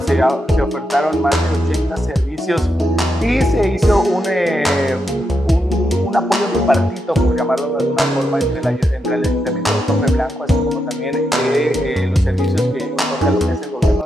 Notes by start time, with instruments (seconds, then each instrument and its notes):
0.07 analog synth bass E2, fm electric piano F#3 D#4 E4 G#4, closed hi-hat
0.30 closed hi-hat
0.48 analog synth bass E1, fm electric piano F#3 D#4 E4 G#4, kick, closed hi-hat
0.71 closed hi-hat
0.91 clap, closed hi-hat
1.12 analog synth bass E2, fm electric piano F#3 D#4 E4 G#4, closed hi-hat
1.32 analog synth bass E2, clap, closed hi-hat
1.55 closed hi-hat
1.73 analog synth bass B1, fm electric piano F#3 D#4 E4 G#4, closed hi-hat
1.96 analog synth bass B1, closed hi-hat
2.16 kick, closed hi-hat
2.37 fm electric piano F#3 D#4 E4 F#4, closed hi-hat
2.57 analog synth bass E2, kick, closed hi-hat
2.79 fm electric piano F#3 D#4 E4 G#4, closed hi-hat
2.99 clap, closed hi-hat
3.21 analog synth bass G#1, closed hi-hat
3.40 fm electric piano F#3 D#4 E4 G#4, kick, closed hi-hat
3.63 analog synth bass B1, closed hi-hat
3.82 analog synth bass F#1, fm electric piano F#3 A#3 F4 G#4, kick, closed hi-hat, crash
4.05 closed hi-hat
4.24 closed hi-hat
4.45 fm electric piano F#3 A#3 F4 G#4, closed hi-hat
4.66 analog synth bass F#2, clap, closed hi-hat
4.88 closed hi-hat
5.07 analog synth bass C#2, fm electric piano F#3 A#3 F4 G#4, closed hi-hat
5.30 analog synth bass C#2, closed hi-hat
5.49 kick, closed hi-hat
5.70 fm electric piano F#3 A#3 F4 G#4, closed hi-hat
5.90 analog synth bass F#2, fm electric piano F#3 A#3 F4 A#4, closed hi-hat
6.12 fm electric piano F#3 A#3 F4 A#4, closed hi-hat
6.33 clap, closed hi-hat
6.54 analog synth bass C#2, fm electric piano F#3 A#3 F4 G#4, closed hi-hat
6.74 analog synth bass F#2, closed hi-hat
6.96 closed hi-hat
7.15 analog synth bass C#2, fm electric piano F3 B3 D#4 A#4, kick, closed hi-hat
7.38 closed hi-hat
7.58 closed hi-hat
7.79 analog synth bass C#3, fm electric piano F3 B3 D#4 A#4, closed hi-hat
7.99 analog synth bass C#3, clap, closed hi-hat
8.21 closed hi-hat
8.40 analog synth bass B1, fm electric piano F3 B3 D#4 A#4, closed hi-hat
8.63 analog synth bass B2, closed hi-hat
8.83 kick, closed hi-hat
9.04 fm electric piano F3 B3 D#4 G#4, closed hi-hat
9.23 fm electric piano F3 B3 D#4 B4, kick, closed hi-hat
9.46 analog synth bass G#2, fm electric piano F3 B3 D#4 B4, closed hi-hat
9.66 analog synth bass G#2, clap, closed hi-hat
9.87 analog synth bass G#2, fm electric piano D#3 B3 C#4 A#4, closed hi-hat
10.08 kick, closed hi-hat
10.30 closed hi-hat
10.49 analog synth bass B1, fm electric piano D#3 B3 C#4 A#4, kick, closed hi-hat
10.71 closed hi-hat
10.91 closed hi-hat
11.12 fm electric piano D#3 B3 C#4 A#4, closed hi-hat
11.33 analog synth bass B2, clap, closed hi-hat
11.55 closed hi-hat
11.74 analog synth bass F#1, fm electric piano D#3 B3 C#4 A#4, closed hi-hat
11.96 analog synth bass F#2, closed hi-hat
12.16 kick, closed hi-hat
12.38 fm electric piano D#3 B3 C#4 G#4, closed hi-hat
12.57 analog synth bass B2, fm electric piano D#3 B3 C#4 B4, closed hi-hat
12.79 fm electric piano D#3 B3 C#4 B4, closed hi-hat
12.99 clap, closed hi-hat
13.20 analog synth bass F#2, fm electric piano F#3 D#4 E4 G#4, closed hi-hat
13.41 analog synth bass E2, closed hi-hat
13.63 closed hi-hat
13.82 analog synth bass E1, fm electric piano F#3 D#4 E4 G#4, kick, closed hi-hat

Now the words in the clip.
se, se, ofertaron más de 80 servicios y se hizo un, un, un, apoyo bipartito, por llamarlo de alguna forma, entre, la, entre el Ayuntamiento de Tompe Blanco, así como también de los servicios que otorga lo que es el gobierno